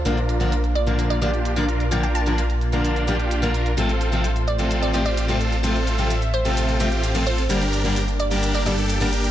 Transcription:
<<
  \new Staff \with { instrumentName = "Synth pluck" } { \time 4/4 \key f \major \tempo 4 = 129 r4. d''8 r16 d''16 d''16 r4 r16 | g''16 g''16 a''8. r2 r8. | r4. d''8 r16 d''16 d''16 d''8 r8. | r4. c''4 r4 c''8 |
r4. d''8 r16 d''16 d''16 r4 r16 | }
  \new Staff \with { instrumentName = "Supersaw synth" } { \time 4/4 \key f \major <d' f' bes'>8. <d' f' bes'>16 r8. <d' f' bes'>8. <d' f' g'>8. <d' f' bes'>8 r16 | <d' f' bes'>8. <d' f' bes'>16 r8. <d' f' bes'>8. <d' f' g'>8. <d' f' bes'>8 r16 | <c' f' a'>8. <c' f' a'>16 r8. <c' f' a'>8. <c' f' g'>8. <c' f' a'>8 r16 | <c' f' a'>8. <c' f' a'>16 r8. <c' f' a'>8. <c' f' g'>8. <c' f' a'>8 r16 |
<d' g' bes'>8. <d' g' bes'>16 r8. <d' g' bes'>8. <d' g' a'>8. <d' g' bes'>8 r16 | }
  \new Staff \with { instrumentName = "Analog synth pad" } { \time 4/4 \key f \major << { <d' f'>1~ | <d' f'>1 | c''1 | e''1 |
<bes d'>1 | } \\ { bes1~ | bes1 | a1~ | a1 |
g1 | } >> }
  \new Staff \with { instrumentName = "Steel-string acoustic guitar" } { \clef bass \time 4/4 \key f \major <d f bes d'>16 r8 <d f bes d'>16 r8. <d f bes d'>8. <d f bes d'>16 r8 <d f bes d'>16 r8 | <d f bes d'>16 r8 <d f bes d'>16 r8. <d f bes d'>8. <d f bes d'>16 r8 <d f bes d'>16 r8 | <c f a c'>16 r8 <c f a c'>16 r8. <c f a c'>8. <c f a c'>16 r8 <c f a c'>16 r8 | <c f a c'>16 r8 <c f a c'>16 r8. <c f a c'>8. <c f a c'>16 r8 <c f a c'>16 r8 |
<d g bes d'>16 r8 <d g bes d'>16 r8. <d g bes d'>8. <d g bes d'>16 r8 <d g bes d'>16 r8 | }
  \new Staff \with { instrumentName = "Detuned saw bass" } { \clef bass \time 4/4 \key f \major bes,,1~ | bes,,1 | a,,1~ | a,,1 |
g,,1 | }
  \new DrumStaff \with { instrumentName = "Drums" } \drummode { \time 4/4 hh16 hh16 hh16 hh16 hh16 hh16 hh16 hh16 hh16 hh16 hh16 hh16 hh16 hh16 hh16 hh16 | hh16 hh16 hh16 hh16 hh16 hh16 hh16 hh16 hh16 hh16 hh16 hh16 hh16 hh16 hh16 hh16 | hh16 hh16 hh16 hh16 hh16 hh16 hh16 hh16 hh16 hh16 hh16 hh16 hh16 hh16 hh16 hh16 | hh16 hh16 hh16 hh16 hh16 hh16 hh16 hh16 hh16 hh16 hh16 hh16 hh16 hh16 hh16 hh16 |
hh16 hh16 hh16 hh16 hh16 hh16 hh16 hh16 hh16 hh16 hh16 hh16 hh16 hh16 hh16 hh16 | }
>>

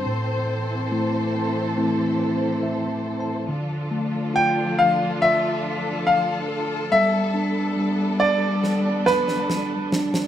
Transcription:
<<
  \new Staff \with { instrumentName = "Grand piano" } { \time 4/4 \key d \dorian \tempo 4 = 70 c''4 r2. | r4 g''8 f''8 e''4 f''4 | e''4. d''4 b'4 r8 | }
  \new Staff \with { instrumentName = "String section" } { \time 4/4 \key d \dorian << { c''1 | a'1~ | a'1 | } \\ { <e c' a'>1 | <f d' f'>1 | <g b d'>1 | } >> }
  \new Staff \with { instrumentName = "Tine electric piano" } { \time 4/4 \key d \dorian << { r2 r8 c''8 \tuplet 3/2 { e''4 a''8 } | r1 | r1 | } \\ { a,4 <a c' e'>4 <a c' e'>4 r4 | d8 a8 f'2 r8 a'8 | g8 d'8 g2 r8 d'8 | } >> }
  \new DrumStaff \with { instrumentName = "Drums" } \drummode { \time 4/4 r4 r4 r4 r4 | r4 r4 r4 r4 | r4 r4 sn8 sn16 sn16 sn8 sn16 sn16 | }
>>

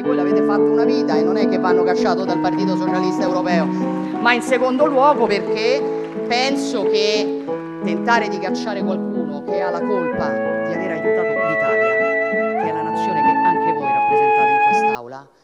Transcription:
<<
  \new Staff \with { instrumentName = "Flute" } { \time 4/4 \key a \major \tempo 4 = 48 r1 | r2. r8 d''16 b'16 | cis''8 e''4. a''4 gis''4 | }
  \new Staff \with { instrumentName = "Nylon-string guitar" } { \time 4/4 \key a \major d16 a16 a'16 b16 a16 b16 a'16 b16 dis16 fis16 fis'16 bis16 fis16 bis16 fis'16 bis16 | e16 a16 a'16 cis'16 a16 cis'16 a'16 cis'16 e16 gis16 gis'16 b16 gis16 b16 gis'16 b16 | a,16 e16 cis'16 a'16 cis''16 a'16 cis'16 a16 a,16 e16 cis'16 a'16 cis''16 a'16 cis'16 a16 | }
>>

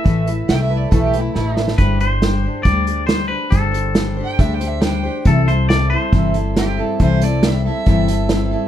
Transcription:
<<
  \new Staff \with { instrumentName = "Fiddle" } { \time 4/4 \key c \major \tempo 4 = 138 r4 \tuplet 3/2 { g''8 e''8 d''8 a'8 g'8 e'8 } e'8. r16 | r1 | r4 \tuplet 3/2 { r4 g''8 e''8 g''8 e''8 } g''8. r16 | r2. g'8 a'8 |
c''8 d''8 e''8 e''2~ e''16 r16 | }
  \new Staff \with { instrumentName = "Clean electric guitar" } { \time 4/4 \key c \major e''2~ e''8 r4. | b'8 c''4. d''4 c''8 b'8 | a'2. r4 | a'8 c''8 d''8 c''2~ c''8~ |
c''2. r4 | }
  \new Staff \with { instrumentName = "Steel-string acoustic guitar" } { \time 4/4 \key c \major <a, e a e' a' b'>8 <a e' a' b'>8 <a e' a' b'>8 <a e' a' b'>8 <a, e a e' a' b'>8 <a e' a' b'>8 <a e' a' b'>8 <a e' a' b'>8 | <g d' g' c''>8 <d' g' c''>8 <g d' g' c''>8 <d' g' c''>8 <g d' g' c''>8 <d' g' c''>8 <g d' g' c''>8 <d' g' c''>8 | <g d' g' c''>8 <d' g' c''>8 <g d' g' c''>8 <d' g' c''>8 <g d' g' c''>8 <d' g' c''>8 <g d' g' c''>8 <d' g' c''>8 | <c e g c' e' a'>8 <g c' e' a'>8 <g c' e' a'>8 <g c' e' a'>8 <c e g c' e' a'>8 <g c' e' a'>8 <g c' e' a'>8 <g c' e' a'>8 |
<c e g c' e' a'>8 <g c' e' a'>8 <g c' e' a'>8 <g c' e' a'>8 <c e g c' e' a'>8 <g c' e' a'>8 <g c' e' a'>8 <g c' e' a'>8 | }
  \new Staff \with { instrumentName = "Upright bass" } { \clef bass \time 4/4 \key c \major a,,4 c,4 b,,4 a,,4 | g,,2 d,2 | g,,2 d,2 | c,2 g,,2 |
c,2 g,,2 | }
  \new DrumStaff \with { instrumentName = "Drums" } \drummode { \time 4/4 <hh bd>8 hh8 <hh sn>4 <hh bd>8 hh8 sn8 sn16 sn16 | <hh bd>8 hh8 <hh sn>4 <hh bd>8 hh8 <hh sn>4 | <hh bd>8 hh8 <hh sn>4 <hh bd>8 hh8 <hh sn>4 | <hh bd>8 hh8 <hh sn>4 <hh bd>8 hh8 <hh sn>4 |
<hh bd>8 hh8 <hh sn>4 <hh bd>8 hh8 <hh sn>4 | }
>>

